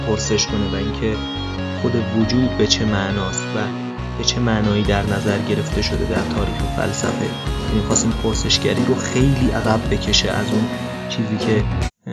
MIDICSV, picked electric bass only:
0, 0, Header, 1, 2, 480
1, 0, Start_track
1, 0, Tempo, 436047
1, 1494, Time_signature, 4, 2, 24, 8
1, 13103, End_track
2, 0, Start_track
2, 0, Title_t, "Picked electric bass"
2, 0, Program_c, 0, 34
2, 0, Note_on_c, 0, 37, 82
2, 422, Note_off_c, 0, 37, 0
2, 537, Note_on_c, 0, 37, 86
2, 1348, Note_off_c, 0, 37, 0
2, 1489, Note_on_c, 0, 30, 80
2, 1694, Note_off_c, 0, 30, 0
2, 1738, Note_on_c, 0, 42, 88
2, 2347, Note_off_c, 0, 42, 0
2, 2453, Note_on_c, 0, 30, 88
2, 3267, Note_off_c, 0, 30, 0
2, 3413, Note_on_c, 0, 35, 88
2, 3618, Note_off_c, 0, 35, 0
2, 3652, Note_on_c, 0, 47, 83
2, 4264, Note_off_c, 0, 47, 0
2, 4381, Note_on_c, 0, 35, 88
2, 5192, Note_off_c, 0, 35, 0
2, 5336, Note_on_c, 0, 39, 81
2, 5540, Note_off_c, 0, 39, 0
2, 5573, Note_on_c, 0, 51, 83
2, 6184, Note_off_c, 0, 51, 0
2, 6296, Note_on_c, 0, 39, 81
2, 7109, Note_off_c, 0, 39, 0
2, 7258, Note_on_c, 0, 37, 83
2, 7461, Note_off_c, 0, 37, 0
2, 7494, Note_on_c, 0, 49, 81
2, 8104, Note_off_c, 0, 49, 0
2, 8218, Note_on_c, 0, 37, 90
2, 9029, Note_off_c, 0, 37, 0
2, 9171, Note_on_c, 0, 30, 80
2, 9376, Note_off_c, 0, 30, 0
2, 9399, Note_on_c, 0, 42, 95
2, 10015, Note_off_c, 0, 42, 0
2, 10129, Note_on_c, 0, 30, 91
2, 10943, Note_off_c, 0, 30, 0
2, 11091, Note_on_c, 0, 35, 89
2, 11295, Note_off_c, 0, 35, 0
2, 11321, Note_on_c, 0, 47, 83
2, 11935, Note_off_c, 0, 47, 0
2, 13012, Note_on_c, 0, 39, 94
2, 13103, Note_off_c, 0, 39, 0
2, 13103, End_track
0, 0, End_of_file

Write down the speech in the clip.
پرسش کنه و اینکه خود وجود به چه معناست و به چه معنایی در نظر گرفته شده در تاریخ فلسفه. یعنی می‌خواست پرسشگری رو خیلی عقب بکشه از اون چیزی که